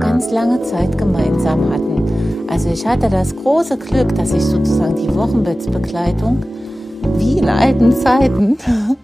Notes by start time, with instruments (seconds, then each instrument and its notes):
Already playing: fretless electric bass E2, tine electric piano A3 C#4 E4 F#4 G4 G#4 B4
0.02 tine electric piano A4 F#5
0.22 tine electric piano G#4 E5
0.41 tine electric piano E4 C#5
0.61 tine electric piano D#4 B4
0.80 fretless electric bass F#1
1.00 tine electric piano C#4 A4
1.18 fretless electric bass B1, tine electric piano A3 C#4 E4 F#4 B4
1.57 tine electric piano A3 C#4 E4 F#4 G#4
1.77 muted fretless electric bass stroke
1.97 fretless electric bass A1
2.55 fretless electric bass G#1
2.75 muted fretless electric bass stroke
2.94 fretless electric bass F#1
3.91 fretless electric bass A1, tine electric piano A3 C#4 E4 F#4 C#5
4.29 fretless electric bass D2, tine electric piano A3 D4 E4 F#4 C#5
4.68 tine electric piano A3 D4 E4 F#4 B4
4.89 muted fretless electric bass stroke
5.09 fretless electric bass C#2
5.67 fretless electric bass B1
5.87 muted fretless electric bass stroke
6.06 fretless electric bass A1
7.02 fretless electric bass G#1, tine electric piano A3 D4 E4 F#4 C#5
7.41 fretless electric bass C#2, tine electric piano B3 D#4 E4 F#4 C#5
7.80 tine electric piano B3 D#4 E4 F#4 C#5
8.01 muted fretless electric bass stroke
8.21 fretless electric bass B1